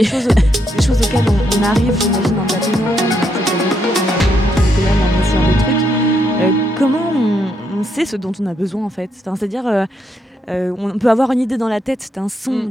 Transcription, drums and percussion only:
0, 0, Header, 1, 2, 480
1, 0, Start_track
1, 0, Key_signature, 5, "minor"
1, 0, Tempo, 487805
1, 294, Time_signature, 4, 2, 24, 8
1, 10053, End_track
2, 0, Start_track
2, 0, Title_t, "Drums"
2, 293, Note_on_c, 9, 36, 113
2, 294, Note_on_c, 9, 47, 46
2, 295, Note_on_c, 9, 82, 34
2, 391, Note_off_c, 9, 36, 0
2, 393, Note_off_c, 9, 47, 0
2, 394, Note_off_c, 9, 82, 0
2, 533, Note_on_c, 9, 82, 84
2, 534, Note_on_c, 9, 46, 99
2, 631, Note_off_c, 9, 82, 0
2, 633, Note_off_c, 9, 46, 0
2, 661, Note_on_c, 9, 82, 50
2, 760, Note_off_c, 9, 82, 0
2, 773, Note_on_c, 9, 36, 110
2, 774, Note_on_c, 9, 47, 47
2, 778, Note_on_c, 9, 82, 36
2, 871, Note_off_c, 9, 36, 0
2, 872, Note_off_c, 9, 47, 0
2, 877, Note_off_c, 9, 82, 0
2, 1008, Note_on_c, 9, 82, 86
2, 1014, Note_on_c, 9, 46, 92
2, 1106, Note_off_c, 9, 82, 0
2, 1112, Note_off_c, 9, 46, 0
2, 1141, Note_on_c, 9, 82, 46
2, 1239, Note_off_c, 9, 82, 0
2, 1252, Note_on_c, 9, 36, 108
2, 1254, Note_on_c, 9, 47, 57
2, 1256, Note_on_c, 9, 82, 36
2, 1351, Note_off_c, 9, 36, 0
2, 1352, Note_off_c, 9, 47, 0
2, 1355, Note_off_c, 9, 82, 0
2, 1491, Note_on_c, 9, 82, 92
2, 1493, Note_on_c, 9, 46, 105
2, 1590, Note_off_c, 9, 82, 0
2, 1592, Note_off_c, 9, 46, 0
2, 1609, Note_on_c, 9, 82, 50
2, 1708, Note_off_c, 9, 82, 0
2, 1725, Note_on_c, 9, 82, 34
2, 1732, Note_on_c, 9, 36, 116
2, 1733, Note_on_c, 9, 47, 61
2, 1824, Note_off_c, 9, 82, 0
2, 1831, Note_off_c, 9, 36, 0
2, 1832, Note_off_c, 9, 47, 0
2, 1974, Note_on_c, 9, 46, 98
2, 1979, Note_on_c, 9, 82, 85
2, 2072, Note_off_c, 9, 46, 0
2, 2077, Note_off_c, 9, 82, 0
2, 2096, Note_on_c, 9, 82, 46
2, 2194, Note_off_c, 9, 82, 0
2, 2212, Note_on_c, 9, 82, 35
2, 2213, Note_on_c, 9, 36, 120
2, 2214, Note_on_c, 9, 47, 73
2, 2311, Note_off_c, 9, 36, 0
2, 2311, Note_off_c, 9, 82, 0
2, 2312, Note_off_c, 9, 47, 0
2, 2450, Note_on_c, 9, 82, 84
2, 2454, Note_on_c, 9, 46, 104
2, 2454, Note_on_c, 9, 47, 75
2, 2549, Note_off_c, 9, 82, 0
2, 2553, Note_off_c, 9, 46, 0
2, 2553, Note_off_c, 9, 47, 0
2, 2581, Note_on_c, 9, 82, 55
2, 2679, Note_off_c, 9, 82, 0
2, 2693, Note_on_c, 9, 36, 126
2, 2695, Note_on_c, 9, 47, 80
2, 2697, Note_on_c, 9, 82, 44
2, 2791, Note_off_c, 9, 36, 0
2, 2793, Note_off_c, 9, 47, 0
2, 2795, Note_off_c, 9, 82, 0
2, 2930, Note_on_c, 9, 82, 85
2, 2934, Note_on_c, 9, 46, 104
2, 2934, Note_on_c, 9, 47, 80
2, 3028, Note_off_c, 9, 82, 0
2, 3033, Note_off_c, 9, 46, 0
2, 3033, Note_off_c, 9, 47, 0
2, 3060, Note_on_c, 9, 82, 59
2, 3158, Note_off_c, 9, 82, 0
2, 3173, Note_on_c, 9, 36, 122
2, 3174, Note_on_c, 9, 47, 90
2, 3181, Note_on_c, 9, 82, 41
2, 3272, Note_off_c, 9, 36, 0
2, 3272, Note_off_c, 9, 47, 0
2, 3279, Note_off_c, 9, 82, 0
2, 3298, Note_on_c, 9, 47, 82
2, 3396, Note_off_c, 9, 47, 0
2, 3412, Note_on_c, 9, 82, 93
2, 3414, Note_on_c, 9, 46, 111
2, 3414, Note_on_c, 9, 47, 99
2, 3511, Note_off_c, 9, 82, 0
2, 3512, Note_off_c, 9, 46, 0
2, 3512, Note_off_c, 9, 47, 0
2, 3534, Note_on_c, 9, 82, 53
2, 3538, Note_on_c, 9, 47, 81
2, 3632, Note_off_c, 9, 82, 0
2, 3637, Note_off_c, 9, 47, 0
2, 3653, Note_on_c, 9, 36, 123
2, 3654, Note_on_c, 9, 47, 101
2, 3654, Note_on_c, 9, 82, 38
2, 3752, Note_off_c, 9, 36, 0
2, 3752, Note_off_c, 9, 82, 0
2, 3753, Note_off_c, 9, 47, 0
2, 3778, Note_on_c, 9, 47, 87
2, 3876, Note_off_c, 9, 47, 0
2, 3893, Note_on_c, 9, 82, 96
2, 3894, Note_on_c, 9, 46, 108
2, 3894, Note_on_c, 9, 47, 107
2, 3991, Note_off_c, 9, 82, 0
2, 3992, Note_off_c, 9, 46, 0
2, 3992, Note_off_c, 9, 47, 0
2, 4016, Note_on_c, 9, 82, 56
2, 4017, Note_on_c, 9, 47, 100
2, 4114, Note_off_c, 9, 82, 0
2, 4116, Note_off_c, 9, 47, 0
2, 4134, Note_on_c, 9, 36, 115
2, 4135, Note_on_c, 9, 38, 92
2, 4232, Note_off_c, 9, 36, 0
2, 4233, Note_off_c, 9, 38, 0
2, 4497, Note_on_c, 9, 36, 114
2, 4498, Note_on_c, 9, 49, 82
2, 4596, Note_off_c, 9, 36, 0
2, 4596, Note_off_c, 9, 49, 0
2, 10053, End_track
0, 0, End_of_file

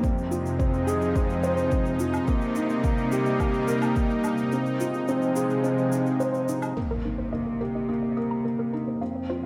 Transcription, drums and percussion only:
0, 0, Header, 1, 2, 480
1, 0, Start_track
1, 0, Key_signature, -3, "minor"
1, 0, Tempo, 560748
1, 32, Time_signature, 4, 2, 24, 8
1, 8093, End_track
2, 0, Start_track
2, 0, Title_t, "Drums"
2, 31, Note_on_c, 9, 36, 95
2, 32, Note_on_c, 9, 82, 35
2, 117, Note_off_c, 9, 36, 0
2, 118, Note_off_c, 9, 82, 0
2, 155, Note_on_c, 9, 82, 19
2, 240, Note_off_c, 9, 82, 0
2, 272, Note_on_c, 9, 82, 68
2, 357, Note_off_c, 9, 82, 0
2, 392, Note_on_c, 9, 82, 27
2, 478, Note_off_c, 9, 82, 0
2, 511, Note_on_c, 9, 36, 95
2, 513, Note_on_c, 9, 82, 36
2, 596, Note_off_c, 9, 36, 0
2, 599, Note_off_c, 9, 82, 0
2, 632, Note_on_c, 9, 82, 18
2, 717, Note_off_c, 9, 82, 0
2, 752, Note_on_c, 9, 82, 64
2, 838, Note_off_c, 9, 82, 0
2, 870, Note_on_c, 9, 82, 26
2, 956, Note_off_c, 9, 82, 0
2, 990, Note_on_c, 9, 36, 91
2, 990, Note_on_c, 9, 82, 38
2, 1076, Note_off_c, 9, 36, 0
2, 1076, Note_off_c, 9, 82, 0
2, 1111, Note_on_c, 9, 82, 20
2, 1197, Note_off_c, 9, 82, 0
2, 1228, Note_on_c, 9, 82, 63
2, 1314, Note_off_c, 9, 82, 0
2, 1347, Note_on_c, 9, 82, 30
2, 1432, Note_off_c, 9, 82, 0
2, 1468, Note_on_c, 9, 82, 39
2, 1470, Note_on_c, 9, 36, 88
2, 1554, Note_off_c, 9, 82, 0
2, 1556, Note_off_c, 9, 36, 0
2, 1587, Note_on_c, 9, 82, 19
2, 1673, Note_off_c, 9, 82, 0
2, 1707, Note_on_c, 9, 82, 68
2, 1793, Note_off_c, 9, 82, 0
2, 1829, Note_on_c, 9, 77, 57
2, 1829, Note_on_c, 9, 82, 30
2, 1915, Note_off_c, 9, 77, 0
2, 1915, Note_off_c, 9, 82, 0
2, 1946, Note_on_c, 9, 82, 38
2, 1951, Note_on_c, 9, 36, 86
2, 2032, Note_off_c, 9, 82, 0
2, 2036, Note_off_c, 9, 36, 0
2, 2067, Note_on_c, 9, 82, 18
2, 2152, Note_off_c, 9, 82, 0
2, 2186, Note_on_c, 9, 82, 64
2, 2272, Note_off_c, 9, 82, 0
2, 2308, Note_on_c, 9, 82, 28
2, 2393, Note_off_c, 9, 82, 0
2, 2429, Note_on_c, 9, 82, 35
2, 2431, Note_on_c, 9, 36, 95
2, 2515, Note_off_c, 9, 82, 0
2, 2517, Note_off_c, 9, 36, 0
2, 2549, Note_on_c, 9, 82, 18
2, 2635, Note_off_c, 9, 82, 0
2, 2668, Note_on_c, 9, 82, 63
2, 2754, Note_off_c, 9, 82, 0
2, 2790, Note_on_c, 9, 82, 27
2, 2875, Note_off_c, 9, 82, 0
2, 2910, Note_on_c, 9, 77, 56
2, 2910, Note_on_c, 9, 82, 36
2, 2911, Note_on_c, 9, 36, 90
2, 2996, Note_off_c, 9, 36, 0
2, 2996, Note_off_c, 9, 77, 0
2, 2996, Note_off_c, 9, 82, 0
2, 3029, Note_on_c, 9, 82, 21
2, 3115, Note_off_c, 9, 82, 0
2, 3149, Note_on_c, 9, 82, 66
2, 3234, Note_off_c, 9, 82, 0
2, 3269, Note_on_c, 9, 77, 64
2, 3269, Note_on_c, 9, 82, 28
2, 3354, Note_off_c, 9, 77, 0
2, 3354, Note_off_c, 9, 82, 0
2, 3390, Note_on_c, 9, 82, 37
2, 3391, Note_on_c, 9, 36, 92
2, 3475, Note_off_c, 9, 82, 0
2, 3477, Note_off_c, 9, 36, 0
2, 3510, Note_on_c, 9, 82, 19
2, 3596, Note_off_c, 9, 82, 0
2, 3628, Note_on_c, 9, 77, 53
2, 3628, Note_on_c, 9, 82, 65
2, 3714, Note_off_c, 9, 77, 0
2, 3714, Note_off_c, 9, 82, 0
2, 3747, Note_on_c, 9, 82, 28
2, 3833, Note_off_c, 9, 82, 0
2, 3869, Note_on_c, 9, 82, 35
2, 3954, Note_off_c, 9, 82, 0
2, 3990, Note_on_c, 9, 82, 19
2, 4075, Note_off_c, 9, 82, 0
2, 4111, Note_on_c, 9, 82, 67
2, 4196, Note_off_c, 9, 82, 0
2, 4228, Note_on_c, 9, 82, 29
2, 4313, Note_off_c, 9, 82, 0
2, 4348, Note_on_c, 9, 82, 38
2, 4434, Note_off_c, 9, 82, 0
2, 4468, Note_on_c, 9, 82, 20
2, 4554, Note_off_c, 9, 82, 0
2, 4587, Note_on_c, 9, 82, 67
2, 4672, Note_off_c, 9, 82, 0
2, 4708, Note_on_c, 9, 82, 28
2, 4793, Note_off_c, 9, 82, 0
2, 4829, Note_on_c, 9, 82, 39
2, 4915, Note_off_c, 9, 82, 0
2, 4948, Note_on_c, 9, 82, 21
2, 5034, Note_off_c, 9, 82, 0
2, 5068, Note_on_c, 9, 82, 67
2, 5154, Note_off_c, 9, 82, 0
2, 5190, Note_on_c, 9, 82, 30
2, 5275, Note_off_c, 9, 82, 0
2, 5310, Note_on_c, 9, 82, 38
2, 5396, Note_off_c, 9, 82, 0
2, 5430, Note_on_c, 9, 82, 19
2, 5515, Note_off_c, 9, 82, 0
2, 5550, Note_on_c, 9, 82, 63
2, 5635, Note_off_c, 9, 82, 0
2, 5669, Note_on_c, 9, 77, 64
2, 5669, Note_on_c, 9, 82, 28
2, 5755, Note_off_c, 9, 77, 0
2, 5755, Note_off_c, 9, 82, 0
2, 8093, End_track
0, 0, End_of_file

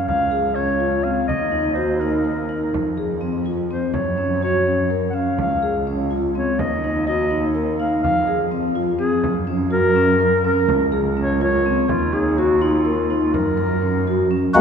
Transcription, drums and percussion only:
0, 0, Header, 1, 2, 480
1, 0, Start_track
1, 0, Tempo, 481928
1, 1282, Time_signature, 11, 3, 24, 8
1, 14544, End_track
2, 0, Start_track
2, 0, Title_t, "Frame drum"
2, 84, Note_on_c, 9, 64, 52
2, 183, Note_off_c, 9, 64, 0
2, 324, Note_on_c, 9, 64, 17
2, 423, Note_off_c, 9, 64, 0
2, 1285, Note_on_c, 9, 64, 60
2, 1385, Note_off_c, 9, 64, 0
2, 2253, Note_on_c, 9, 64, 18
2, 2352, Note_off_c, 9, 64, 0
2, 2731, Note_on_c, 9, 64, 56
2, 2830, Note_off_c, 9, 64, 0
2, 2972, Note_on_c, 9, 64, 19
2, 3071, Note_off_c, 9, 64, 0
2, 3920, Note_on_c, 9, 64, 59
2, 4020, Note_off_c, 9, 64, 0
2, 4644, Note_on_c, 9, 64, 17
2, 4744, Note_off_c, 9, 64, 0
2, 5362, Note_on_c, 9, 64, 58
2, 5461, Note_off_c, 9, 64, 0
2, 6565, Note_on_c, 9, 64, 64
2, 6665, Note_off_c, 9, 64, 0
2, 7288, Note_on_c, 9, 64, 18
2, 7387, Note_off_c, 9, 64, 0
2, 8011, Note_on_c, 9, 64, 59
2, 8111, Note_off_c, 9, 64, 0
2, 8244, Note_on_c, 9, 64, 18
2, 8344, Note_off_c, 9, 64, 0
2, 9199, Note_on_c, 9, 64, 59
2, 9299, Note_off_c, 9, 64, 0
2, 9923, Note_on_c, 9, 64, 18
2, 10023, Note_off_c, 9, 64, 0
2, 10643, Note_on_c, 9, 64, 61
2, 10743, Note_off_c, 9, 64, 0
2, 10887, Note_on_c, 9, 64, 19
2, 10986, Note_off_c, 9, 64, 0
2, 11844, Note_on_c, 9, 64, 64
2, 11944, Note_off_c, 9, 64, 0
2, 12802, Note_on_c, 9, 64, 19
2, 12902, Note_off_c, 9, 64, 0
2, 13045, Note_on_c, 9, 64, 19
2, 13144, Note_off_c, 9, 64, 0
2, 13287, Note_on_c, 9, 64, 60
2, 13386, Note_off_c, 9, 64, 0
2, 14490, Note_on_c, 9, 64, 54
2, 14544, Note_off_c, 9, 64, 0
2, 14544, End_track
0, 0, End_of_file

